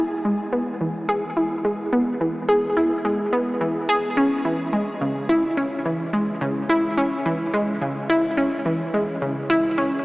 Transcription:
Already playing: E4
0.25 G#3
0.53 B3
0.81 E3
1.09 G#4
1.37 E4
1.65 G#3
1.93 B3
2.21 E3
2.48 G#4
2.77 E4
3.05 G#3
3.33 B3
3.61 E3
3.89 G#4
4.17 C#4
4.45 E3
4.73 G#3
5.01 C#3
5.29 E4
5.57 C#4
5.85 E3
6.13 G#3
6.41 C#3
6.69 E4
6.98 C#4
7.26 E3
7.54 G#3
7.82 C#3
8.10 E4
8.37 C#4
8.66 E3
8.94 G#3
9.22 C#3
9.50 E4
9.78 C#4

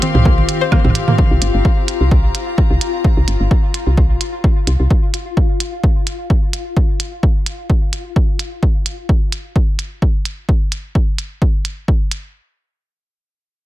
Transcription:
Already playing: C4 F4 G4 F5 C6
0.02 C4, closed hi-hat, high conga
0.15 C2, mid tom
0.25 A#3, kick
0.38 A#1, high conga
0.49 closed hi-hat
0.61 C5
0.72 A#3, kick, high conga, high woodblock
0.85 C2 C4, mid tom
0.95 closed hi-hat
1.08 A#3, mid tom, high conga
1.18 kick
1.31 C2
1.42 G1, closed hi-hat
1.54 G1 A#5
1.65 kick
1.88 closed hi-hat
2.01 C2
2.11 kick
2.24 A#1
2.35 closed hi-hat
2.58 kick
2.71 C2
2.81 closed hi-hat
3.04 kick
3.17 C2
3.28 G1, closed hi-hat
3.40 G1
3.51 kick
3.74 closed hi-hat
3.87 C2
3.98 kick
4.10 A#1
4.21 closed hi-hat
4.44 kick
4.67 C2, closed hi-hat
4.80 C2
4.91 kick
5.14 closed hi-hat
5.37 kick
5.60 closed hi-hat
5.84 kick
6.07 closed hi-hat
6.30 kick
6.53 closed hi-hat
6.77 kick
7.00 closed hi-hat
7.23 kick
7.46 closed hi-hat
7.70 kick
7.93 closed hi-hat
8.16 kick
8.39 closed hi-hat
8.63 kick
8.86 closed hi-hat
9.09 kick
9.32 closed hi-hat
9.56 kick
9.79 closed hi-hat
10.02 kick
10.25 closed hi-hat
10.49 kick
10.72 closed hi-hat
10.95 kick
11.18 closed hi-hat
11.42 kick
11.65 closed hi-hat
11.88 kick
12.11 closed hi-hat

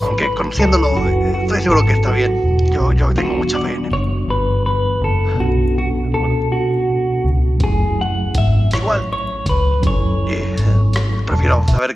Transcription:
Already playing: A1 C#3 F#3 E4 A4 B4 G#5
0.23 B4
0.57 C#2 A4
0.90 F#3 C#4
0.94 F#1 E4 F#4 G#5
1.00 A4
1.06 B4
1.34 F#4
1.69 G#1 A4
2.07 F#4
2.43 E1
2.80 B1
3.13 E3 B3
3.17 E1 D4 F#4
3.22 G3
3.55 D5
3.91 F#1 C#5
4.28 G1 B4
4.66 B4
5.01 F#1 A4
5.34 B2 B3
5.39 B1 C#4 D4 F#4
5.44 A4
5.78 F#4
6.13 C#2 A4
6.52 F#4
6.87 A1
7.24 C#2
7.57 F#1 F#3 C#4, kick, closed hi-hat
7.62 E4 G#4
7.67 A3
8.01 F#5
8.35 G#1 E5, kick, closed hi-hat
8.71 A1 C#5, cross-stick, closed hi-hat
9.13 C#5
9.46 C#2 B4, kick, closed hi-hat
9.80 F#1 F#3 C#4, kick, closed hi-hat
9.85 E4 C#5 G#5
9.90 A4
10.57 G#1, closed hi-hat
10.93 cross-stick, closed hi-hat
11.31 E1 A5
11.68 B1 E5, kick, closed hi-hat

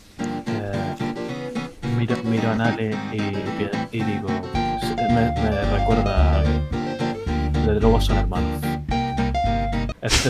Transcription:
0.19 G2 D3 F3 A#3 D4 G4
0.46 G2 D3 F3 A#3 D4 G4
0.73 G2 D3 F3 A#3 D4 G4
0.99 G2 D3 F3 A#3 D4 G4
1.16 F3 A#3 D4 G4
1.28 C#3 E3 B3 C#4 G#4
1.55 C#3 E3 B3 C#4 G#4
1.82 F#2 C#3 E3 A#3 C#4 F#4
2.09 F#2 C#3 E3 A#3 C#4 F#4
2.24 E3 A#3 C#4 F#4
2.36 G#2 D#3 G3 C4 D#4 G#4
2.64 G#2 D#3 G3 C4 D#4 G#4
2.92 G#2 D#3 G3 C4 D#4 G#4
3.18 G#2 D#3 G3 C4 D#4 G#4
3.33 G3 C4 D#4 G#4
3.45 A2 E3 G3 C4 E4 A4
3.72 A2 E3 G3 C4 E4 A4
3.99 D3 A3 C4 F#4 A4
4.27 D3 A3 C4 F#4 A4
4.43 C4 F#4 A4
4.54 G1 D3 F3 A#3 D4 G4 G5
4.82 D3 F3 A#3 D4 G4
4.98 F5
5.08 D2 D3 F3 A#3 D4 G4
5.36 D3 F3 A#3 D4 G4
5.52 D5
5.62 G1 D3 F3 A#3 D4 G4
5.79 F5
5.90 D3 F3 A#3 D4 G4
6.06 D#5
6.16 D2 D3 F3 A#3 D4 G4
6.33 D5
6.44 D3 F3 A#3 D4 G4 C5
6.71 G1 D3 F3 A#3 D4 G4 A#4
6.87 C5
6.99 D3 F3 A#3 D4 G4
7.15 A#4
7.26 D2 D3 F3 A#3 D4 G4
7.54 D3 F3 A#3 D4 G4
7.81 G1 D3 F3 A#3 D4 G4
8.09 D3 F3 A#3 D4 G4
8.35 D2 D3 F3 A#3 D4 G4
8.62 D3 F3 A#3 D4 G4
8.88 C2 C3 G3 A#3 D#4 G4 G5
9.17 C3 G3 A#3 D#4 G4
9.35 F5
9.44 G1 C3 G3 A#3 D#4 G4
9.72 C3 G3 A#3 D#4 G4
9.89 D#5

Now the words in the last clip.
Eh, miro, miro a Nale y, y digo, "Se- me, me recuerda a alguien. Desde luego son hermanos. Este